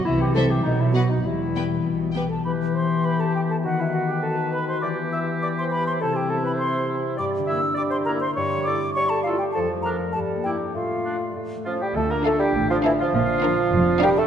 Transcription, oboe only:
\new Staff \with { instrumentName = "Oboe" } { \time 2/4 \key e \minor \tempo 4 = 101 r2 | r2 | g'2 | b'2 |
g'2 | e'2 | \key d \minor r8 e'8 r8 e'8 | r8 a'8 r8 a'8 |
r8 d'8 r8 e'8 | r8 d'8 r8 f'16 g'16 | a'16 bes'16 a'16 g'8 f'16 e'16 f'16 | f'4. g'16 a'16 | }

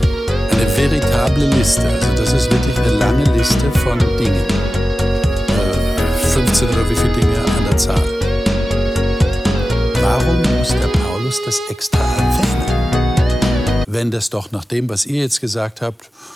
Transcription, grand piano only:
\new Staff \with { instrumentName = "Grand piano" } { \time 4/4 \key fis \major \tempo 4 = 121 << { r1 | r2. ais'8 b'8~ | b'8 r2. r8 | r1 |
r1 | r1 | r1 | } \\ { <ais cis' fis' ais'>8 <ais cis' fis' gis'>8 <ais cis' fis' ais'>8 <ais cis' fis' cis''>8 <ais cis' fis' ais'>8 <ais cis' fis' ais'>8 <ais cis' fis' ais'>8 <ais cis' fis' ais'>8 | <b dis' fis' b'>8 <b dis' fis' b'>8 <b dis' fis' b'>8 <b dis' fis' b'>8 <b dis' fis' b'>8 <b dis' fis' b'>8 r4 | <ais cis' fis' ais'>8 <ais cis' fis' ais'>8 <ais cis' fis' gis'>8 <ais cis' fis' ais'>8 <ais cis' fis' ais'>8 <ais cis' fis' gis'>8 <ais cis' fis' ais'>8 <ais cis' fis' ais'>8 | <b dis' e' gis'>8 <b dis' e' gis'>8 <b dis' e' gis'>8 <b dis' e' gis'>8 <b dis' e' gis'>8 <b dis' e' gis'>8 <b dis' e' gis'>8 <ais cis' fis' ais'>8~ |
<ais cis' fis' ais'>8 <ais cis' fis' ais'>8 <ais cis' fis' ais'>8 <ais cis' fis' gis'>8 <ais cis' fis' ais'>8 <ais cis' fis' ais'>8 <ais cis' fis' gis'>8 <ais cis' fis' ais'>8 | <b dis' fis' b'>8 <b dis' fis' b'>8 <b dis' fis' b'>8 <b dis' fis' b'>8 r2 | <b dis' fis' gis'>8 <b dis' fis' gis'>8 <b dis' fis' ais'>8 <b dis' fis' gis'>8 <b dis' fis' gis'>8 <b dis' fis' b'>8 <b dis' fis' b'>8 <b dis' fis' b'>8 | } >> }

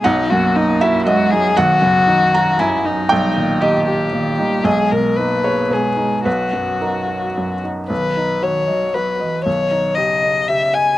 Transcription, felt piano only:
\new Staff \with { instrumentName = "Felt piano" } { \time 3/4 \key dis \phrygian \tempo 4 = 116 << { fis''4. e''8 dis''4 | fis''4. ais''8 gis''4 | g''4 dis''2 | dis''4. cis''8 b'4 |
b'4 ais'4. r8 | r2. | r2. | } \\ { b,,8 fis,8 dis'8 fis'8 fis,8 dis'8 | b,,8 fis,8 dis'8 fis'8 fis,8 dis'8 | b,,8 ais,8 dis'8 g'8 ais,8 dis'8 | b,,8 b,8 dis'8 gis'8 b,8 dis'8 |
b,,8 fis,8 dis'8 fis'8 fis,8 dis'8 | b,,8 dis'8 fis'8 dis''8 fis'8 dis''8 | b,,8 dis'8 g'8 dis''8 g'8 dis''8 | } >> }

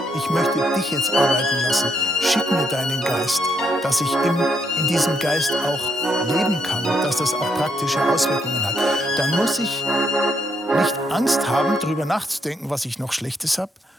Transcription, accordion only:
<<
  \new Staff \with { instrumentName = "Accordion" } { \time 7/8 \key des \mixolydian \tempo 4 = 110 r8 <aes des' f' aes' des''>8 <aes des' f' aes' des''>8 r8 <aes des' f' aes' des''>8 r8 <aes des' f' aes' des''>8 | r8 <bes des' ges' bes' des''>8 <bes des' ges' bes' des''>8 r8 <bes des' ges' bes' des''>8 r8 <bes des' ges' bes' des''>8 | r8 <aes des' f' aes' des''>8 <aes des' f' aes' des''>8 r8 <aes des' f' aes' des''>8 r8 <aes des' f' aes' des''>8 | r8 <ges ces' ees' ges' ces''>8 <ges ces' ees' ges' ces''>8 r8 <ges ces' ees' ges' ces''>8 r8 <ges ces' ees' ges' ces''>8 |
r8 <aes des' f' aes' des''>8 <aes des' f' aes' des''>8 r8 <aes des' f' aes' des''>8 r8 <aes des' f' aes' des''>8 | r8 <aes des' f' aes' des''>8 <aes des' f' aes' des''>8 r8 <aes des' f' aes' des''>8 r8 <aes des' f' aes' des''>8 | <des' f' aes' des''>8 r2. | }
  \new Staff \with { instrumentName = "Accordion" } { \clef bass \time 7/8 \key des \mixolydian des4 r8 aes,4 des4 | ges,4 r8 des4 ges,4 | des4 r8 aes,4 des4 | ces4 r8 ges,4 ces4 |
des4 r8 aes,4 des4 | des4 r8 aes,4 des4 | r2. r8 | }
>>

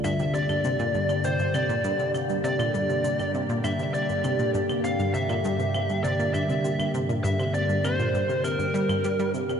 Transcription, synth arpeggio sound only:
\new Staff \with { instrumentName = "Synth arpeggio sound" } { \clef bass \time 4/4 \key g \dorian \tempo 4 = 100 g,16 c16 c16 g,16 c16 bes,16 g,16 c16 c16 g,16 c16 bes,16 g,16 c16 c16 g,16 | c16 bes,16 g,16 c16 c16 g,16 c16 bes,16 g,16 c16 c16 g,16 c16 bes,16 g,16 c16 | c16 g,16 c16 bes,16 g,16 c16 c16 g,16 c16 bes,16 g,16 c16 c16 g,16 c16 bes,16 | g,16 c16 c16 g,16 c16 bes,16 g,16 c16 c16 g,16 g16 g,16 g16 g16 c16 c16 | }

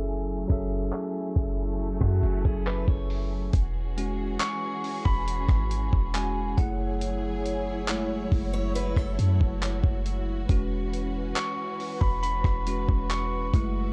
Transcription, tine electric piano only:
\new Staff \with { instrumentName = "Tine electric piano" } { \time 4/4 \key e \major \tempo 4 = 69 << { <fis cis' gis' a' e''>8 <fis cis' gis' a' e''>4 r2 r8 | r4 cis'''8. b''4~ b''16 gis''8 fis''8~ | fis''8 r2. r8 | r4 cis'''8. b''16 b''4 cis'''4 | } \\ { r1 | r8 <gis cis' fis'>2~ <gis cis' fis'>8 <gis cis' fis'>8 <a e' gis'>8~ | <a e' gis'>4 <gis a e'>8 r2 r8 | <gis cis' fis'>4. r4 <gis cis' fis'>8 r8 <gis a e'>8 | } >> }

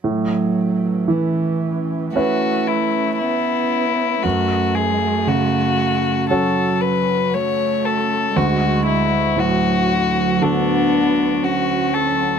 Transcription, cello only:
\new Staff \with { instrumentName = "Cello" } { \time 4/4 \key a \major \tempo 4 = 58 fis4 e4 a4 b4 | a2 fis4 a4 | gis4 fis4 b4 cis'4 | }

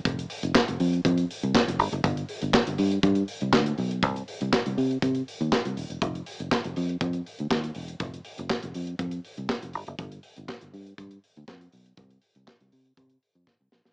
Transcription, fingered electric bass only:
\new Staff \with { instrumentName = "Fingered electric bass" } { \clef bass \time 4/4 \key f \mixolydian \tempo 4 = 121 f,,8 r16 f,,16 r16 f,,16 f,8 f,8 r16 c,16 r16 f,,16 g,,16 fis,,16 | g,,8 r16 g,,16 r16 g,,16 g,8 g,8 r16 c,16 d,8 b,,8 | c,8 r16 c,16 r16 c,16 c8 c8 r16 ees,16 r16 c,16 ees,,16 e,,16 | f,,8 r16 f,,16 r16 f,,16 f,8 f,8 r16 d,16 ees,8 e,,8 |
f,,8 r16 f,,16 r16 f,,16 f,8 f,8 r16 c,16 r16 f,,16 g,,16 fis,,16 | g,,8 r16 g,,16 r16 g,,16 g,8 g,8 r16 d,16 f,8 b,,8 | c,8 r16 c,16 r16 c,16 c8 c8 r16 f,16 r16 c,16 bes,,16 b,,16 | }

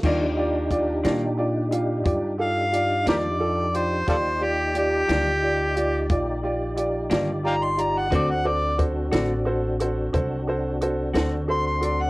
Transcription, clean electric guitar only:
\new Staff \with { instrumentName = "Clean electric guitar" } { \time 12/8 \key ees \lydian \tempo 4. = 59 <ees g bes d'>8 r4 <ees g bes d'>8 r2 r8 <ees g bes d'>8 r4 | r4. <ees g bes d'>8 r2 r8 <ees g bes d'>8 r4 | <d a c' fis'>8 r4 <d a c' fis'>8 r2 r8 <d a c' fis'>8 r4 | }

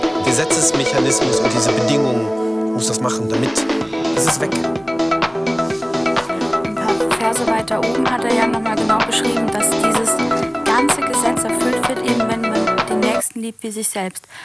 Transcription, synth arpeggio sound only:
\new Staff \with { instrumentName = "Synth arpeggio sound" } { \time 4/4 \key e \minor \tempo 4 = 127 e'16 e'16 e'16 b'16 e'16 e'16 e'16 b'16 e'16 e'16 e'16 b'16 e'16 e'16 e'16 b'16 | r1 | <e' e''>16 <e' e''>16 <e' e''>16 <b' b''>16 <g'' g'''>16 <g' g''>16 <b b'>16 <e'' e'''>16 <g' g''>16 <e'' e'''>16 <e' e''>16 <e'' e'''>16 <e'' e'''>16 <g' g''>16 <b b'>16 <e'' e'''>16 | <g' g''>16 <e'' e'''>16 <e' e''>16 <e'' e'''>16 <b' b''>16 <e'' e'''>16 <b b'>16 <e'' e'''>16 <e' e''>16 <e'' e'''>16 <g' g''>16 <b' b''>16 <fis' fis''>16 <e'' e'''>16 <b' b''>16 <e' e''>16 |
<e' e''>16 <e' e''>16 <e' e''>16 <b' b''>16 <g'' g'''>16 <g' g''>16 <b b'>16 <e'' e'''>16 <g' g''>16 <e'' e'''>16 <e' e''>16 <e'' e'''>16 <e'' e'''>16 <g' g''>16 <b b'>16 <e'' e'''>16 | <g' g''>16 <e'' e'''>16 <e' e''>16 <e'' e'''>16 <b' b''>16 <e'' e'''>16 <b b'>16 <e'' e'''>16 <e' e''>16 <e'' e'''>16 <g' g''>16 <b' b''>16 <fis' fis''>16 <e'' e'''>16 <b' b''>16 <e' e''>16 | <e' e''>16 <e' e''>16 <e' e''>16 <b' b''>16 <fis'' fis'''>16 <fis' fis''>16 <b b'>16 <e'' e'''>16 <fis' fis''>16 <e'' e'''>16 <e' e''>16 <e'' e'''>16 <e'' e'''>16 <fis' fis''>16 <b b'>16 <e'' e'''>16 | }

